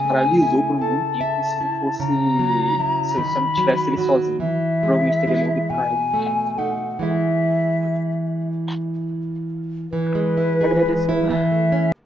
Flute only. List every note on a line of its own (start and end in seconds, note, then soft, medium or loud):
0.00 0.83 G#5 loud
0.81 1.99 A5 medium
1.99 3.19 A#5 loud
3.17 4.11 B5 medium
4.40 5.71 E5 loud
5.70 6.60 G#5 medium
6.58 7.05 F#5 medium
7.03 8.49 E5 medium
9.91 11.26 B4 loud
11.31 11.92 E5 medium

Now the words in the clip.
paralisou por um bom tempo. E se não fosse. Se você não tivesse ele sozinho, provavelmente teria morrido com ela. Agradecer, não.